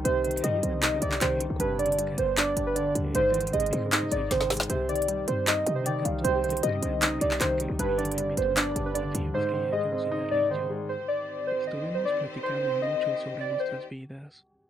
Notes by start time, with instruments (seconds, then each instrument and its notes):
Already playing: grand piano C3 D#3 G3 C4 D#4
0.04 808-style bass C2, grand piano C3, synth keys C5, closed hi-hat
0.24 grand piano D#3, synth keys C5, closed hi-hat
0.31 closed hi-hat
0.37 closed hi-hat
0.43 808-style bass G2, grand piano G3, synth keys D#5, closed hi-hat
0.63 808-style bass C2, grand piano C4, closed hi-hat
0.82 grand piano D#4, clap, closed hi-hat
1.02 808-style bass C2, grand piano C3, synth keys D5, closed hi-hat
1.12 clap
1.21 808-style bass C2, grand piano D#3, synth keys C5, clap, closed hi-hat
1.40 grand piano G3, closed hi-hat
1.50 808-style bass C2
1.60 808-style bass G1, grand piano G2, synth keys B4, closed hi-hat
1.79 grand piano D3, synth keys D5, closed hi-hat
1.86 closed hi-hat
1.92 closed hi-hat
1.99 grand piano G3, closed hi-hat
2.18 808-style bass G1, grand piano B3, synth keys C5, closed hi-hat
2.37 grand piano D4, synth keys D5, clap, closed hi-hat
2.57 808-style bass G1, grand piano G2, closed hi-hat
2.67 synth keys B4
2.75 grand piano D3, synth keys D5, closed hi-hat
2.95 808-style bass D2, grand piano G3, closed hi-hat
3.15 808-style bass G#1, grand piano G#2, synth keys C5, closed hi-hat
3.34 grand piano D#3, synth keys C5, closed hi-hat
3.41 closed hi-hat
3.47 closed hi-hat
3.53 808-style bass G#1, grand piano G#3, synth keys D#5, closed hi-hat
3.60 closed hi-hat
3.66 closed hi-hat
3.73 808-style bass G#2, grand piano C4, closed hi-hat
3.92 grand piano D#4, clap, closed hi-hat
4.12 808-style bass G#1, grand piano G#2, synth keys D5, closed hi-hat
4.31 808-style bass G#1, grand piano D#3, synth keys C5, snare, closed hi-hat
4.41 snare
4.50 grand piano G#3, snare, closed hi-hat, open hi-hat
4.57 snare, closed hi-hat
4.63 closed hi-hat
4.70 808-style bass C2, grand piano C3, synth keys C5, closed hi-hat
4.89 grand piano D#3, synth keys D5, closed hi-hat
4.96 closed hi-hat
5.02 closed hi-hat
5.08 grand piano G3, closed hi-hat
5.28 808-style bass G2, grand piano C4, synth keys C5, closed hi-hat
5.47 grand piano D#4, synth keys D#5, clap, closed hi-hat
5.66 grand piano C3, 808-style bass C3, closed hi-hat
5.75 synth keys C5
5.86 grand piano D#3, synth keys D5, soft synth lead G5, closed hi-hat
6.05 808-style bass C2, grand piano G3, soft synth lead F5, closed hi-hat
6.24 808-style bass C2, grand piano C3, synth keys C5, soft synth lead G5, closed hi-hat
6.44 grand piano D#3, synth keys C5, closed hi-hat
6.50 closed hi-hat
6.57 closed hi-hat
6.63 808-style bass G2, grand piano G3, synth keys D#5, closed hi-hat
6.83 808-style bass C2, grand piano C4, closed hi-hat
7.02 grand piano D#4, clap, closed hi-hat
7.21 808-style bass C2, grand piano C3, synth keys D5, closed hi-hat
7.31 clap
7.40 808-style bass C2, grand piano D#3, synth keys C5, clap, closed hi-hat
7.60 grand piano G3, closed hi-hat
7.70 808-style bass C2
7.79 808-style bass G1, grand piano G2, synth keys B4, closed hi-hat
7.98 grand piano D3, synth keys D5, closed hi-hat
8.05 closed hi-hat
8.11 closed hi-hat
8.18 grand piano G3, closed hi-hat
8.37 808-style bass G1, grand piano B3, synth keys C5, closed hi-hat
8.57 grand piano D4, synth keys D5, clap, closed hi-hat
8.76 808-style bass G1, grand piano G2, closed hi-hat
8.86 synth keys B4
8.94 grand piano D3, synth keys D5, closed hi-hat
9.15 808-style bass D2, grand piano G3, closed hi-hat
9.34 grand piano G#2, synth keys C5
9.53 grand piano D#3, synth keys C5
9.72 grand piano G#3, synth keys D#5
9.92 grand piano C4
10.12 grand piano D#4
10.31 grand piano G#2, synth keys D5
10.50 grand piano D#3, synth keys C5
10.69 grand piano G#3
10.89 string section D#3 C4 G4 C5, synth keys C5
11.08 synth keys D5
11.47 synth keys C5
11.67 synth keys D#5
11.95 synth keys C5
12.05 synth keys D5
12.43 synth keys C5
12.63 synth keys C5
12.82 synth keys D#5
13.41 synth keys D5
13.60 synth keys C5